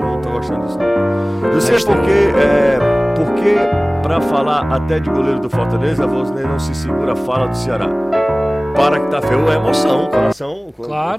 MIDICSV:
0, 0, Header, 1, 2, 480
1, 0, Start_track
1, 0, Tempo, 463679
1, 990, Time_signature, 4, 2, 24, 8
1, 3377, Tempo, 453515
1, 6737, Tempo, 460829
1, 10794, End_track
2, 0, Start_track
2, 0, Title_t, "Grand piano"
2, 0, Program_c, 0, 0
2, 0, Note_on_c, 0, 57, 43
2, 0, Note_on_c, 0, 60, 42
2, 0, Note_on_c, 0, 66, 60
2, 17, Note_on_c, 0, 38, 57
2, 440, Note_off_c, 0, 38, 0
2, 459, Note_off_c, 0, 66, 0
2, 487, Note_off_c, 0, 60, 0
2, 503, Note_on_c, 0, 60, 40
2, 504, Note_on_c, 0, 54, 44
2, 505, Note_on_c, 0, 62, 38
2, 511, Note_on_c, 0, 63, 46
2, 794, Note_off_c, 0, 57, 0
2, 829, Note_on_c, 0, 74, 84
2, 838, Note_on_c, 0, 65, 61
2, 846, Note_off_c, 0, 54, 0
2, 846, Note_off_c, 0, 60, 0
2, 846, Note_on_c, 0, 70, 58
2, 847, Note_off_c, 0, 62, 0
2, 850, Note_off_c, 0, 63, 0
2, 990, Note_on_c, 0, 43, 59
2, 1277, Note_off_c, 0, 74, 0
2, 1408, Note_off_c, 0, 43, 0
2, 1456, Note_off_c, 0, 65, 0
2, 1463, Note_on_c, 0, 57, 39
2, 1466, Note_on_c, 0, 55, 45
2, 1471, Note_on_c, 0, 58, 42
2, 1472, Note_on_c, 0, 65, 53
2, 1478, Note_on_c, 0, 69, 51
2, 1491, Note_on_c, 0, 72, 70
2, 1759, Note_off_c, 0, 70, 0
2, 1804, Note_off_c, 0, 57, 0
2, 1806, Note_off_c, 0, 55, 0
2, 1808, Note_off_c, 0, 58, 0
2, 1809, Note_off_c, 0, 65, 0
2, 1954, Note_on_c, 0, 38, 67
2, 1968, Note_on_c, 0, 70, 77
2, 1969, Note_on_c, 0, 62, 58
2, 1969, Note_on_c, 0, 65, 57
2, 1974, Note_off_c, 0, 72, 0
2, 2365, Note_off_c, 0, 38, 0
2, 2388, Note_off_c, 0, 69, 0
2, 2420, Note_off_c, 0, 65, 0
2, 2421, Note_on_c, 0, 55, 51
2, 2421, Note_on_c, 0, 72, 74
2, 2428, Note_on_c, 0, 57, 46
2, 2428, Note_on_c, 0, 69, 55
2, 2434, Note_on_c, 0, 58, 45
2, 2435, Note_on_c, 0, 65, 51
2, 2449, Note_off_c, 0, 70, 0
2, 2758, Note_off_c, 0, 55, 0
2, 2762, Note_off_c, 0, 57, 0
2, 2765, Note_off_c, 0, 58, 0
2, 2766, Note_off_c, 0, 65, 0
2, 2869, Note_off_c, 0, 69, 0
2, 2870, Note_off_c, 0, 62, 0
2, 2899, Note_on_c, 0, 74, 94
2, 2903, Note_on_c, 0, 34, 60
2, 2909, Note_on_c, 0, 65, 66
2, 2910, Note_on_c, 0, 68, 68
2, 2913, Note_off_c, 0, 72, 0
2, 3316, Note_off_c, 0, 34, 0
2, 3379, Note_on_c, 0, 58, 45
2, 3381, Note_on_c, 0, 60, 44
2, 3382, Note_on_c, 0, 56, 48
2, 3383, Note_on_c, 0, 62, 43
2, 3389, Note_on_c, 0, 67, 54
2, 3690, Note_on_c, 0, 77, 83
2, 3693, Note_off_c, 0, 68, 0
2, 3698, Note_off_c, 0, 74, 0
2, 3709, Note_on_c, 0, 68, 64
2, 3714, Note_on_c, 0, 74, 63
2, 3720, Note_off_c, 0, 58, 0
2, 3721, Note_off_c, 0, 60, 0
2, 3722, Note_off_c, 0, 56, 0
2, 3722, Note_off_c, 0, 62, 0
2, 3725, Note_off_c, 0, 67, 0
2, 3823, Note_off_c, 0, 65, 0
2, 3861, Note_on_c, 0, 29, 64
2, 4277, Note_off_c, 0, 29, 0
2, 4327, Note_on_c, 0, 56, 54
2, 4334, Note_on_c, 0, 58, 51
2, 4335, Note_on_c, 0, 60, 47
2, 4335, Note_on_c, 0, 62, 48
2, 4340, Note_on_c, 0, 67, 59
2, 4610, Note_off_c, 0, 77, 0
2, 4619, Note_off_c, 0, 68, 0
2, 4622, Note_off_c, 0, 74, 0
2, 4668, Note_off_c, 0, 56, 0
2, 4672, Note_off_c, 0, 58, 0
2, 4672, Note_off_c, 0, 60, 0
2, 4672, Note_off_c, 0, 62, 0
2, 4675, Note_off_c, 0, 67, 0
2, 4809, Note_on_c, 0, 39, 64
2, 5226, Note_off_c, 0, 39, 0
2, 5281, Note_on_c, 0, 55, 51
2, 5286, Note_on_c, 0, 62, 47
2, 5286, Note_on_c, 0, 63, 49
2, 5292, Note_on_c, 0, 65, 56
2, 5623, Note_off_c, 0, 55, 0
2, 5625, Note_off_c, 0, 62, 0
2, 5626, Note_off_c, 0, 63, 0
2, 5629, Note_off_c, 0, 65, 0
2, 5775, Note_on_c, 0, 34, 70
2, 6192, Note_off_c, 0, 34, 0
2, 6250, Note_on_c, 0, 55, 51
2, 6255, Note_on_c, 0, 62, 48
2, 6256, Note_on_c, 0, 63, 45
2, 6257, Note_on_c, 0, 65, 52
2, 6592, Note_off_c, 0, 55, 0
2, 6595, Note_off_c, 0, 62, 0
2, 6596, Note_off_c, 0, 63, 0
2, 6596, Note_off_c, 0, 65, 0
2, 6741, Note_on_c, 0, 39, 62
2, 7154, Note_off_c, 0, 39, 0
2, 7201, Note_on_c, 0, 61, 46
2, 7203, Note_on_c, 0, 55, 47
2, 7207, Note_on_c, 0, 63, 42
2, 7210, Note_on_c, 0, 65, 53
2, 7547, Note_off_c, 0, 55, 0
2, 7547, Note_off_c, 0, 61, 0
2, 7550, Note_off_c, 0, 63, 0
2, 7551, Note_off_c, 0, 65, 0
2, 7691, Note_on_c, 0, 34, 66
2, 8113, Note_off_c, 0, 34, 0
2, 8167, Note_on_c, 0, 55, 50
2, 8169, Note_on_c, 0, 61, 45
2, 8175, Note_on_c, 0, 63, 44
2, 8175, Note_on_c, 0, 65, 55
2, 8495, Note_on_c, 0, 76, 93
2, 8511, Note_on_c, 0, 69, 70
2, 8514, Note_on_c, 0, 73, 67
2, 8516, Note_off_c, 0, 55, 0
2, 8517, Note_off_c, 0, 61, 0
2, 8520, Note_off_c, 0, 63, 0
2, 8520, Note_off_c, 0, 65, 0
2, 8660, Note_on_c, 0, 38, 58
2, 8953, Note_off_c, 0, 76, 0
2, 9085, Note_off_c, 0, 38, 0
2, 9142, Note_off_c, 0, 69, 0
2, 9143, Note_on_c, 0, 74, 74
2, 9150, Note_on_c, 0, 54, 51
2, 9150, Note_on_c, 0, 62, 45
2, 9151, Note_on_c, 0, 61, 45
2, 9156, Note_on_c, 0, 64, 56
2, 9157, Note_on_c, 0, 69, 54
2, 9161, Note_on_c, 0, 66, 49
2, 9437, Note_off_c, 0, 73, 0
2, 9489, Note_off_c, 0, 54, 0
2, 9489, Note_off_c, 0, 62, 0
2, 9490, Note_off_c, 0, 61, 0
2, 9492, Note_off_c, 0, 64, 0
2, 9594, Note_off_c, 0, 74, 0
2, 9635, Note_off_c, 0, 66, 0
2, 9637, Note_on_c, 0, 33, 70
2, 9647, Note_on_c, 0, 73, 79
2, 9651, Note_on_c, 0, 66, 58
2, 9652, Note_on_c, 0, 64, 55
2, 10048, Note_off_c, 0, 33, 0
2, 10068, Note_off_c, 0, 69, 0
2, 10097, Note_off_c, 0, 66, 0
2, 10100, Note_off_c, 0, 64, 0
2, 10105, Note_on_c, 0, 69, 53
2, 10107, Note_on_c, 0, 61, 50
2, 10107, Note_on_c, 0, 74, 75
2, 10111, Note_on_c, 0, 54, 52
2, 10113, Note_on_c, 0, 66, 56
2, 10114, Note_on_c, 0, 62, 46
2, 10116, Note_on_c, 0, 64, 56
2, 10129, Note_off_c, 0, 73, 0
2, 10439, Note_off_c, 0, 61, 0
2, 10442, Note_off_c, 0, 54, 0
2, 10443, Note_off_c, 0, 62, 0
2, 10444, Note_off_c, 0, 64, 0
2, 10546, Note_off_c, 0, 69, 0
2, 10547, Note_off_c, 0, 74, 0
2, 10550, Note_off_c, 0, 66, 0
2, 10580, Note_on_c, 0, 33, 59
2, 10581, Note_on_c, 0, 45, 60
2, 10586, Note_on_c, 0, 75, 90
2, 10587, Note_on_c, 0, 72, 70
2, 10588, Note_on_c, 0, 67, 67
2, 10794, Note_off_c, 0, 33, 0
2, 10794, Note_off_c, 0, 45, 0
2, 10794, Note_off_c, 0, 67, 0
2, 10794, Note_off_c, 0, 72, 0
2, 10794, Note_off_c, 0, 75, 0
2, 10794, End_track
0, 0, End_of_file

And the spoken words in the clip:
Eu não tô gostando disso, não. José, Tá estranho. porque. É, porque, pra falar até de goleiro do Fortaleza, você não se segura a fala do Ceará. Para que tá feio, é emoção, coração, Claro.